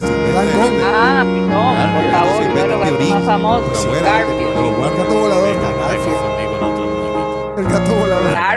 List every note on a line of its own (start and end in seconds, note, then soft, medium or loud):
0.00 3.55 C#2 medium
0.00 0.51 G#3 medium
0.00 0.47 C#4 soft
0.00 0.48 F4 soft
0.00 1.50 A#4 medium
0.51 0.99 G#3 medium
0.51 0.96 A#3 soft
0.51 0.97 C#4 soft
0.51 0.97 F4 medium
0.99 1.53 F#3 medium
0.99 1.45 C#4 soft
0.99 1.46 F4 soft
1.48 1.98 G#2 soft
1.48 2.02 F3 medium
1.48 2.51 G#4 medium
2.00 2.53 D#3 medium
2.00 2.46 C#4 soft
2.00 2.46 F4 soft
2.50 3.03 C#3 medium
2.50 2.98 A#3 soft
2.50 2.98 C#4 soft
2.50 2.98 F4 soft
2.50 3.50 A#4 soft
3.00 3.55 F3 soft
3.00 3.48 C#4 soft
3.00 3.48 F4 soft
3.50 4.02 C2 soft
3.50 7.45 D#3 medium
3.50 7.40 C5 soft
4.03 4.51 D#4 soft
4.03 4.52 G#4 soft
4.55 5.03 G#3 soft
4.55 5.03 D#4 soft
4.55 5.03 G#4 soft
5.07 5.55 D#4 soft
5.07 5.55 G#4 soft
5.57 6.08 C2 soft
6.10 6.57 D#4 soft
6.10 6.57 G#4 soft
6.61 7.09 G#3 soft
6.61 7.09 D#4 soft
6.61 7.10 G#4 soft
7.14 7.61 D#4 soft
7.14 7.61 G#4 soft
7.64 8.14 A#1 medium
7.64 8.12 F3 medium
7.64 8.34 C#5 medium
8.15 8.34 D#3 medium
8.15 8.34 F4 soft
8.15 8.34 A#4 soft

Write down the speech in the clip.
Silvestre. Silvestre. Ah, perdón, Garfield. por Gato favor, uno de los gatos más famosos. La Sí, Garfield. El gato volador. Me, me confundí con otro muñequito. El gato volador. Ah,